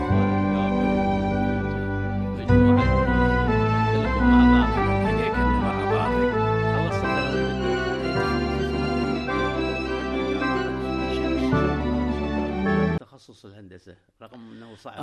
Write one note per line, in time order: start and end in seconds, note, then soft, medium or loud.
0.00 0.11 D2 medium
0.00 0.10 A3 soft
0.00 0.10 C4 soft
0.00 2.15 D4 medium
0.00 0.11 F#4 soft
0.00 1.00 C5 medium
0.00 0.11 D5 medium
0.00 0.10 F#5 medium
0.00 0.13 F#5 medium
0.09 2.24 G1 medium
0.09 0.96 G2 medium
0.09 0.63 G2 medium
0.09 2.18 G3 medium
0.09 2.15 G3 medium
0.09 0.24 B3 soft
0.09 0.25 D4 soft
0.09 0.25 B4 medium
0.09 2.19 G5 medium
0.09 2.20 G5 medium
0.25 0.40 G3 soft
0.25 0.39 B3 soft
0.25 0.41 G4 soft
0.25 0.41 D5 soft
0.40 0.54 B3 soft
0.40 0.55 D4 soft
0.40 0.56 B4 soft
0.55 0.70 G3 soft
0.55 0.69 B3 soft
0.55 0.71 G4 soft
0.55 0.71 D5 soft
0.70 1.55 E2 medium
0.70 0.83 B3 soft
0.70 0.84 D4 soft
0.70 0.85 B4 soft
0.84 1.00 G3 soft
0.84 0.98 B3 soft
0.84 1.01 G4 soft
0.84 1.01 D5 soft
0.99 1.13 B3 soft
0.99 1.14 D4 soft
0.99 1.15 B4 soft
1.14 1.29 G3 soft
1.14 1.28 B3 soft
1.14 1.30 G4 soft
1.14 1.30 D5 soft
1.29 1.43 B3 soft
1.29 1.43 D4 soft
1.29 1.44 B4 soft
1.29 2.15 B4 soft
1.44 1.59 G3 soft
1.44 1.58 B3 soft
1.44 1.59 G4 soft
1.44 1.59 D5 soft
1.59 1.89 D2 medium
1.59 1.73 B3 soft
1.59 1.74 D4 soft
1.59 1.74 B4 soft
1.74 1.89 G3 soft
1.74 1.88 B3 soft
1.74 1.90 G4 soft
1.74 1.90 D5 soft
1.88 2.33 G2 medium
1.88 2.03 B3 soft
1.88 2.03 D4 soft
1.88 2.04 B4 soft
2.04 2.19 G3 soft
2.04 2.18 B3 soft
2.04 2.20 G4 soft
2.04 2.19 D5 soft
2.20 2.33 B3 soft
2.20 2.34 D4 soft
2.20 2.35 B4 soft
2.34 2.49 E2 medium
2.34 2.49 G3 soft
2.34 2.47 B3 soft
2.34 2.49 G4 soft
2.34 2.49 D5 soft
2.48 2.56 B1 medium
2.48 3.31 G2 medium
2.48 2.75 B3 medium
2.48 2.57 B3 medium
2.48 2.79 B3 medium
2.48 2.76 B3 medium
2.48 2.62 B4 medium
2.48 2.76 B4 medium
2.48 2.58 B4 medium
2.48 2.57 B5 loud
2.48 2.55 B5 medium
2.76 3.05 C2 medium
2.76 2.85 C4 medium
2.76 3.08 C4 medium
2.76 3.06 C4 medium
2.76 3.05 C5 medium
2.76 3.07 C5 medium
2.76 2.87 C5 medium
2.76 3.05 C6 medium
3.05 3.47 B1 medium
3.05 3.48 B3 medium
3.05 3.51 B3 medium
3.05 3.49 B3 medium
3.05 3.49 B4 medium
3.05 3.47 B4 medium
3.05 3.49 B4 medium
3.05 3.47 B5 medium
3.05 3.48 B5 medium
3.48 4.05 A1 medium
3.48 4.06 A3 medium
3.48 4.04 A3 medium
3.48 4.08 A3 medium
3.48 4.05 A3 medium
3.48 4.06 A4 medium
3.48 4.05 A4 medium
3.48 4.04 A5 medium
3.48 4.05 A5 loud
4.05 4.20 C2 medium
4.05 4.11 C4 medium
4.05 4.22 C4 medium
4.05 4.20 C4 medium
4.05 4.22 C5 medium
4.05 4.19 C5 medium
4.05 4.20 C5 medium
4.05 4.19 C6 medium
4.05 4.20 C6 medium
4.19 4.62 B1 medium
4.19 4.62 B3 medium
4.19 4.64 B3 medium
4.19 4.62 B3 medium
4.19 4.61 B4 medium
4.19 4.64 B4 medium
4.19 4.62 B4 medium
4.19 4.63 B5 medium
4.61 4.77 A1 medium
4.61 4.77 A3 medium
4.61 4.76 A3 medium
4.61 4.69 A3 medium
4.61 4.77 A3 medium
4.61 4.68 A4 medium
4.61 4.79 A4 medium
4.61 4.76 A4 medium
4.61 4.77 A5 medium
4.75 5.04 G1 medium
4.75 5.05 G3 medium
4.75 4.86 G3 medium
4.75 5.06 G3 medium
4.75 4.90 G4 medium
4.75 5.04 G4 medium
4.75 5.06 G4 medium
4.75 5.03 G5 medium
4.75 5.05 G5 medium
5.04 5.12 A1 medium
5.04 5.17 A3 medium
5.04 5.33 A3 medium
5.04 5.15 A3 medium
5.04 5.35 A4 medium
5.04 5.18 A4 medium
5.04 5.33 A4 medium
5.04 5.11 A5 medium
5.04 5.33 A5 medium
5.33 5.61 B1 medium
5.33 5.61 B3 medium
5.33 5.62 B3 medium
5.33 5.43 B3 medium
5.33 5.63 B4 medium
5.33 5.61 B4 medium
5.33 5.63 B5 medium
5.61 5.90 G1 medium
5.61 5.90 G3 medium
5.61 5.91 G3 medium
5.61 5.90 G3 medium
5.61 5.89 G4 medium
5.61 5.92 G4 medium
5.61 5.92 G5 medium
5.61 5.91 G5 medium
5.90 6.04 A1 medium
5.90 6.04 A3 medium
5.90 5.97 A3 medium
5.90 6.05 A3 medium
5.90 6.04 A4 medium
5.90 6.06 A4 medium
5.90 6.07 A4 medium
5.90 6.06 A5 medium
5.90 6.05 A5 loud
6.04 6.32 B1 medium
6.04 6.32 B3 medium
6.04 6.18 B3 medium
6.04 6.33 B3 medium
6.04 6.14 B3 medium
6.04 6.33 B4 medium
6.04 6.35 B4 medium
6.04 6.33 B4 medium
6.04 6.34 B5 medium
6.04 6.33 B5 medium
6.31 6.88 A1 medium
6.31 6.88 A3 medium
6.31 6.89 A3 medium
6.31 6.92 A4 medium
6.31 6.89 A4 medium
6.31 6.89 A5 medium
6.90 7.04 G1 medium
6.90 6.95 G3 medium
6.90 7.04 G3 medium
6.90 6.96 G3 medium
6.90 7.03 G3 medium
6.90 7.03 G4 medium
6.90 7.04 G4 medium
6.90 6.96 G5 medium
6.90 7.04 G5 medium
7.03 8.12 C2 medium
7.03 7.17 G3 medium
7.03 7.23 C4 medium
7.03 8.12 C4 medium
7.03 7.12 E4 medium
7.03 7.17 E4 medium
7.03 7.23 G4 medium
7.03 11.49 G4 medium
7.03 7.17 C5 medium
7.03 7.24 C5 medium
7.03 7.17 G5 medium
7.03 7.32 E6 loud
7.03 7.30 G6 medium
7.18 7.32 C4 medium
7.18 7.32 G4 medium
7.18 7.32 E5 medium
7.32 7.47 G3 medium
7.32 7.47 E4 soft
7.32 7.41 G4 medium
7.32 7.46 C5 medium
7.32 7.46 G5 medium
7.32 7.60 G6 medium
7.46 7.60 C4 medium
7.46 7.60 G4 medium
7.46 7.60 G4 soft
7.46 7.60 E5 medium
7.58 7.73 G3 medium
7.58 7.73 E4 medium
7.58 8.01 F#4 medium
7.58 7.74 C5 medium
7.58 7.74 G5 medium
7.58 8.00 F#6 medium
7.75 7.88 C4 medium
7.75 7.88 G4 medium
7.75 7.88 E5 medium
7.89 8.02 G3 medium
7.89 8.02 E4 medium
7.89 8.02 C5 medium
7.89 8.02 G5 medium
8.01 8.16 C4 medium
8.01 8.57 F4 medium
8.01 8.16 G4 soft
8.01 8.17 G4 medium
8.01 8.16 E5 soft
8.01 8.56 F6 medium
8.15 9.28 D2 medium
8.15 8.96 D3 medium
8.15 8.29 G3 medium
8.15 8.36 B3 medium
8.15 9.29 B3 medium
8.15 8.30 D4 medium
8.15 8.29 F4 medium
8.15 8.35 G4 medium
8.15 8.35 D5 medium
8.15 8.29 G5 medium
8.15 8.42 G6 medium
8.31 8.45 B3 medium
8.31 8.45 F4 medium
8.31 8.44 G4 medium
8.31 8.44 F5 soft
8.44 8.58 G3 soft
8.44 8.58 D4 medium
8.44 8.58 F4 soft
8.44 8.58 G5 medium
8.58 8.72 B3 soft
8.58 8.72 F4 soft
8.58 8.72 G4 medium
8.58 8.73 G4 soft
8.58 8.73 F5 medium
8.58 8.64 G6 medium
8.71 8.85 G3 medium
8.71 8.85 D4 medium
8.71 9.14 F4 medium
8.71 8.85 F4 medium
8.71 8.85 G5 medium
8.71 9.13 F6 medium
8.86 9.01 B3 medium
8.86 9.00 F4 medium
8.86 9.00 G4 medium
8.86 9.01 F5 medium
9.00 9.14 G3 medium
9.00 9.14 D4 medium
9.00 9.14 F4 medium
9.00 9.14 G5 medium
9.14 9.29 B3 medium
9.14 9.20 E4 medium
9.14 9.28 F4 medium
9.14 9.28 G4 medium
9.14 9.28 F5 medium
9.14 9.29 E6 medium
9.27 11.49 C2 medium
9.27 9.41 G3 medium
9.27 9.48 C4 medium
9.27 11.49 C4 medium
9.27 9.56 D4 medium
9.27 9.41 E4 medium
9.27 9.48 G4 medium
9.27 9.41 C5 medium
9.27 9.48 C5 medium
9.27 9.41 G5 medium
9.27 9.56 D6 medium
9.27 9.54 G6 medium
9.41 9.56 C4 medium
9.41 9.56 G4 medium
9.41 9.56 E5 medium
9.55 9.70 G3 medium
9.55 9.70 E4 medium
9.55 9.84 E4 medium
9.55 9.69 C5 medium
9.55 9.70 G5 medium
9.55 9.84 E6 medium
9.69 9.85 C4 medium
9.69 9.84 G4 medium
9.69 9.84 E5 medium
9.83 9.97 G3 medium
9.83 9.98 E4 medium
9.83 10.12 G4 medium
9.83 9.97 C5 medium
9.83 9.97 G5 medium
9.83 10.13 G6 medium
9.98 10.12 C4 medium
9.98 10.12 G4 medium
9.98 10.12 E5 medium
10.13 10.27 G3 medium
10.13 10.40 D4 medium
10.13 10.27 E4 medium
10.13 10.27 C5 medium
10.13 10.27 G5 medium
10.13 10.40 D6 medium
10.26 10.40 C4 medium
10.26 10.40 G4 medium
10.26 10.41 G4 medium
10.26 10.41 E5 medium
10.40 10.53 G3 medium
10.40 10.60 C4 medium
10.40 10.53 E4 medium
10.40 10.46 E4 medium
10.40 10.60 G4 medium
10.40 10.53 C5 medium
10.40 10.61 C5 medium
10.40 10.53 G5 medium
10.40 10.55 E6 medium
10.40 10.67 G6 medium
10.54 10.69 C4 medium
10.54 10.63 F#4 medium
10.54 10.68 G4 soft
10.54 10.69 G4 medium
10.54 10.68 E5 medium
10.54 10.64 F#6 medium
10.67 10.82 G3 medium
10.67 10.82 E4 medium
10.67 10.82 C5 medium
10.67 10.82 G5 medium
10.81 10.96 C4 soft
10.81 11.37 E4 medium
10.81 10.96 G4 medium
10.81 10.96 E5 medium
10.81 11.38 E6 medium
10.96 11.09 G3 medium
10.96 11.09 E4 medium
10.96 11.10 C5 medium
10.96 11.10 G5 medium
11.11 11.25 C4 medium
11.11 11.25 G4 medium
11.11 11.25 E5 medium
11.24 11.38 G3 medium
11.24 11.38 E4 medium
11.24 11.38 C5 medium
11.24 11.38 G5 medium
11.37 11.52 C4 medium
11.37 11.52 G4 medium
11.37 11.52 E5 medium
11.37 11.52 C6 medium
11.52 12.63 D2 medium
11.52 12.33 D3 medium
11.52 11.65 F#3 medium
11.52 11.72 A3 medium
11.52 11.80 A3 medium
11.52 11.65 D4 medium
11.52 12.65 D4 medium
11.52 12.63 F#4 medium
11.52 11.65 A4 medium
11.52 11.73 A4 medium
11.52 11.65 D5 medium
11.52 11.72 D5 medium
11.52 11.80 A5 medium
11.52 11.78 F#6 medium
11.65 11.81 A3 medium
11.65 11.79 F#4 medium
11.65 11.80 F#4 medium
11.65 11.80 F#5 medium
11.79 11.94 F#3 soft
11.79 12.09 B3 medium
11.79 11.94 D4 medium
11.79 11.94 A4 medium
11.79 11.94 D5 medium
11.79 12.08 B5 medium
11.94 12.09 A3 medium
11.94 12.08 F#4 medium
11.94 12.09 F#4 medium
11.94 12.08 F#5 medium
12.08 12.21 F#3 medium
12.08 12.51 A3 medium
12.08 12.22 D4 medium
12.08 12.22 A4 medium
12.08 12.22 D5 medium
12.08 12.51 A5 medium
12.21 12.36 A3 medium
12.21 12.36 F#4 medium
12.21 12.37 F#4 medium
12.21 12.37 F#5 medium
12.37 12.51 F#3 medium
12.37 12.51 D4 medium
12.37 12.51 A4 medium
12.37 12.51 D5 medium
12.50 12.98 G3 medium
12.50 12.65 A3 medium
12.50 12.65 F#4 medium
12.50 12.65 F#5 medium
12.50 12.98 G5 medium
12.64 12.98 E2 medium
12.64 12.77 G3 medium
12.64 12.85 A3 medium
12.64 12.98 C#4 medium
12.64 12.79 G4 medium
12.64 12.77 A4 medium
12.64 12.98 A4 medium
12.64 12.85 A4 medium
12.64 12.85 C#5 medium
12.64 12.79 C#5 medium
12.64 12.92 A6 medium
12.78 12.93 A3 medium
12.78 12.93 G4 medium
12.78 12.94 A4 soft
12.78 12.94 E5 soft
12.92 12.98 G3 medium
12.92 12.98 A4 medium
12.92 12.98 C#5 medium